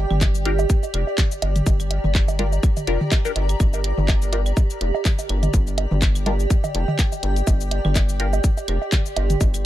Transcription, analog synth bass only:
0.10 0.66 G1 medium
0.94 1.04 F1 medium
1.42 1.61 G1 medium
1.66 1.99 G1 loud
2.04 2.59 G1 medium
2.87 2.98 F1 medium
3.36 3.55 G1 medium
3.60 3.93 G1 loud
3.98 4.53 G1 medium
4.81 4.91 F1 medium
5.29 5.48 G1 medium
5.54 5.86 G1 loud
5.91 6.46 G1 medium
6.75 6.85 F1 medium
7.23 7.42 G1 medium
7.47 7.80 G1 medium
7.85 8.40 G1 medium
8.68 8.78 F1 medium
9.16 9.36 G1 medium
9.41 9.65 G1 loud

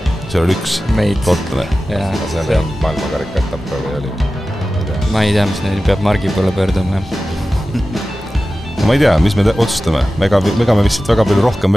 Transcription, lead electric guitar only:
0.06 0.19 D5 medium
0.19 0.32 A4 medium
0.33 0.47 G4 medium
0.47 0.60 A4 loud
0.60 0.74 G4 loud
0.74 0.87 E4 medium
0.88 1.69 E4 medium
2.00 2.14 A5 loud
2.14 2.27 B5 loud
2.27 2.41 A5 medium
2.43 2.55 A5 medium
2.56 2.69 B5 loud
2.70 2.82 A5 medium
2.82 3.36 E5 loud
4.22 4.34 D#5 loud
4.35 4.48 B4 medium
4.50 4.62 A4 medium
4.62 4.74 D#5 medium
4.75 4.98 D#5 loud
5.04 5.18 D6 medium
5.18 5.31 B5 loud
5.33 5.45 A5 medium
5.46 5.59 D6 loud
5.60 5.72 A5 medium
5.72 5.86 G5 medium
5.86 6.00 E5 medium
6.01 6.14 A5 medium
6.13 6.27 E5 medium
6.30 6.42 D5 medium
6.43 7.63 G5 loud
7.95 8.08 G5 loud
8.09 8.24 A5 medium
8.24 8.36 G5 medium
8.36 8.49 A5 medium
8.51 8.65 G5 loud
8.65 8.77 A5 loud
8.77 8.93 G5 loud
8.93 9.06 A5 medium
9.06 9.86 G5 loud
10.43 10.56 B5 loud
10.57 10.71 D6 medium
10.71 10.82 B5 medium
10.83 10.98 B5 medium
10.98 11.11 D6 medium
11.11 11.24 B5 loud
11.25 11.39 B5 medium
11.41 11.54 D6 medium
11.53 11.62 A5 medium

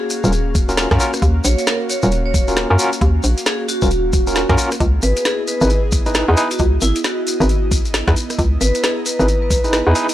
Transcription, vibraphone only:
0.00 0.52 G#4 medium
1.44 1.53 C#5 medium
1.58 1.64 C#5 medium
1.67 1.80 A#4 medium
1.89 1.98 C#5 medium
2.03 2.09 C#5 medium
2.26 2.70 C#5 medium
3.46 3.60 G#4 medium
3.69 3.80 F#4 medium
3.82 4.44 F#4 medium
5.03 5.12 B4 medium
5.17 5.22 B4 medium
5.25 5.39 G#4 medium
5.48 5.56 B4 medium
5.61 5.67 B4 medium
6.51 6.59 F#4 medium
6.82 6.95 E4 loud
7.04 7.68 F#4 medium
8.61 8.70 B4 medium
8.75 8.80 B4 medium
8.83 8.97 G#4 medium
9.06 9.15 B4 medium
9.20 9.25 B4 medium
9.42 9.87 B4 medium

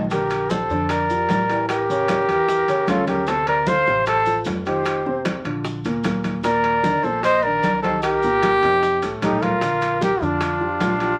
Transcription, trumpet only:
0.11 0.51 G4 medium
0.50 0.91 A4 medium
0.90 1.68 A#4 medium
1.69 2.91 G4 loud
2.89 3.07 F4 medium
3.08 3.30 G4 medium
3.28 3.48 A4 loud
3.48 3.70 A#4 loud
3.68 4.07 C5 loud
4.08 4.44 A4 loud
4.67 5.22 G4 medium
6.45 7.06 A#4 loud
7.04 7.23 A4 medium
7.24 7.45 C5 loud
7.43 7.82 A#4 loud
7.82 8.01 A4 medium
8.03 9.18 G4 loud
9.23 9.44 D#4 medium
9.42 10.02 F4 medium
10.04 10.24 G4 medium
10.23 11.20 D4 medium

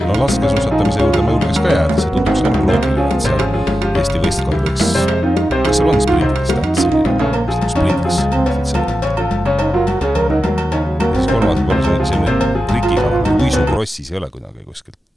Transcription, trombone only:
0.00 0.16 D#4 medium
0.15 0.31 C#4 medium
0.29 0.70 C4 medium
0.71 0.87 D#4 loud
0.85 0.99 C#4 medium
0.99 1.26 F4 medium
1.28 1.44 D#4 medium
1.42 1.84 C#4 medium
2.13 2.28 B3 medium
2.27 2.41 C4 loud
2.40 2.56 D#3 medium
2.55 2.70 F#3 medium
2.69 2.84 A#3 loud
2.83 2.96 C4 medium
2.97 3.12 C#4 loud
3.11 3.21 C4 medium
3.20 3.30 A#3 medium
3.29 3.40 C4 medium
3.39 3.95 C#4 medium
4.80 4.93 A#3 medium
4.95 5.10 G3 loud
5.09 5.22 G#3 medium
5.22 5.38 C4 medium
5.37 5.50 D#4 loud
5.51 5.67 G4 loud
5.66 6.07 G#4 loud
6.07 6.23 F4 loud
6.21 6.35 D#4 loud
6.36 6.51 F#3 medium
6.49 6.65 A#3 medium
6.63 6.79 D#4 loud
6.77 6.91 F4 loud
6.91 7.07 D#4 loud
7.06 7.19 C4 medium
7.20 7.33 A3 loud
7.34 7.42 A#3 medium
7.76 7.92 D#4 medium
7.91 8.04 C#4 medium
8.04 8.20 F3 medium
8.19 8.34 G#3 medium
8.32 8.49 C4 loud
8.47 9.03 B3 medium
9.60 9.73 D#4 medium
9.73 9.89 F4 loud
9.87 10.01 F#4 loud
10.02 10.18 G#4 medium
10.16 10.29 A#4 loud
10.29 10.38 D#4 medium
10.72 10.85 D#4 medium
10.86 11.01 F#3 medium
10.99 11.14 A#3 medium
11.14 11.40 C4 medium
11.85 11.98 G#3 medium
11.98 12.14 C3 medium
12.12 12.28 D#3 medium
12.26 12.55 A#3 medium
12.83 12.99 F4 loud
12.97 13.10 F#4 medium
13.11 13.26 F4 loud
13.24 13.38 D#4 loud
13.39 13.55 C#4 loud
13.53 13.66 B3 medium
13.67 13.77 D#3 medium

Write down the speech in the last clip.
no laskesuusatamise juurde ma julgeks ka jääda, see tunduks ka nagu loogiline, et seal Eesti võistkond võiks, kas seal on sprindidistants selline või, mis nagu sprindiks kvalifitseerub? ja siis kolmas võib olla selline trikikala, ma ei tea, uisukrossis ei ole kunagi kuskilt